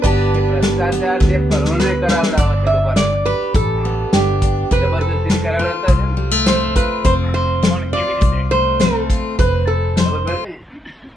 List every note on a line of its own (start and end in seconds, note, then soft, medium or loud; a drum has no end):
0.02 0.99 G1 medium
0.02 0.56 G2 medium
0.02 0.91 B3 medium
0.02 0.33 D4 medium
0.02 2.35 G4 medium
0.02 2.33 B4 medium
0.02 2.33 D5 medium
0.02 2.34 A5 medium
0.02 kick medium
0.02 closed hi-hat soft
0.34 2.08 D4 medium
0.62 1.15 D3 medium
0.62 snare loud
0.62 closed hi-hat medium
0.92 2.34 B3 medium
0.92 closed hi-hat medium
1.20 2.16 D2 medium
1.20 1.73 G2 medium
1.20 kick loud
1.20 snare medium
1.50 snare medium
1.65 snare medium
1.80 2.32 D3 medium
1.80 2.07 B4 medium
1.80 snare medium
2.08 2.35 D4 medium
2.08 2.16 B4 medium
2.08 snare loud
2.23 snare medium
2.37 3.33 G1 medium
2.37 2.90 G2 medium
2.37 4.13 D4 medium
2.37 2.66 D5 medium
2.37 kick loud
2.37 closed hi-hat medium
2.67 2.96 E5 medium
2.96 3.49 D3 medium
2.96 3.26 D5 medium
2.96 snare loud
2.96 closed hi-hat medium
3.26 4.68 G4 medium
3.26 3.55 B4 medium
3.54 4.04 A1 medium
3.54 4.07 G2 medium
3.54 4.13 A4 medium
3.54 kick loud
3.54 closed hi-hat medium
3.85 4.68 B3 medium
4.13 4.63 G1 medium
4.13 4.66 D3 medium
4.13 4.42 D4 medium
4.13 4.73 G4 medium
4.13 snare loud
4.13 closed hi-hat medium
4.42 4.68 D4 medium
4.42 kick medium
4.42 closed hi-hat medium
4.71 5.66 F1 medium
4.71 5.24 F2 medium
4.71 6.46 C4 medium
4.71 5.02 B4 medium
4.71 kick medium
4.71 closed hi-hat soft
5.01 6.51 A4 medium
5.30 5.82 F3 medium
5.30 snare loud
5.30 closed hi-hat medium
5.59 6.76 F4 medium
5.88 6.83 C2 medium
5.88 6.41 C3 medium
5.88 kick loud
5.88 closed hi-hat medium
6.17 6.31 G3 medium
6.31 7.05 A3 soft
6.46 6.99 F3 medium
6.46 7.05 C4 medium
6.46 6.76 C5 medium
6.46 snare loud
6.46 closed hi-hat medium
6.76 7.93 F4 medium
6.76 7.05 B4 medium
6.76 kick medium
6.76 closed hi-hat medium
7.05 8.00 F1 medium
7.05 7.57 F2 medium
7.05 8.79 C4 medium
7.05 7.13 C5 medium
7.05 kick medium
7.05 closed hi-hat medium
7.34 7.92 C5 medium
7.63 8.16 F3 medium
7.63 snare loud
7.63 closed hi-hat medium
7.93 9.09 F4 medium
7.93 8.51 D5 medium
8.21 9.17 C2 medium
8.21 8.74 C3 medium
8.21 kick loud
8.21 closed hi-hat medium
8.51 9.35 A3 medium
8.51 8.81 C5 loud
8.80 9.33 F3 medium
8.80 9.36 C4 medium
8.80 9.41 A4 medium
8.80 snare loud
8.80 closed hi-hat medium
9.10 9.36 F4 medium
9.10 kick medium
9.10 closed hi-hat medium
9.39 10.34 F1 medium
9.39 9.92 F2 medium
9.39 10.45 C4 medium
9.39 9.69 B4 medium
9.39 kick medium
9.39 closed hi-hat soft
9.67 9.98 A4 medium
9.97 10.45 F3 medium
9.97 10.45 C5 medium
9.97 snare loud
9.97 closed hi-hat medium
10.27 10.45 F4 medium